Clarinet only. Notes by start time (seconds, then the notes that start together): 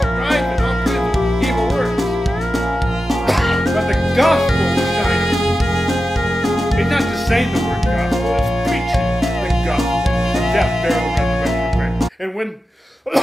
0.04 A#4
0.31 C5
0.59 A#4
0.87 G#4
1.15 G4
1.44 F4
1.71 G#4
1.99 G4
2.27 A#4
3.40 A#4
3.66 C5
4.21 C#5
4.49 A#4
4.77 C5
5.05 A#4
5.33 G#4
5.62 A#4
5.89 C5
6.17 A#4
6.44 G#4
6.72 A#4
7.86 C5
8.13 C5
8.24 C#5
8.67 F5
8.94 C#5
9.22 E5
10.06 C#5
10.35 E5
10.90 F5
11.19 C#5
11.46 E5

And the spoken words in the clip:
strife, and all kinds of evil works. but the gospel will shine on them. It's not just saying the word gospel, it's preaching the gospel, the death, burial, and resurrection of Christ. And when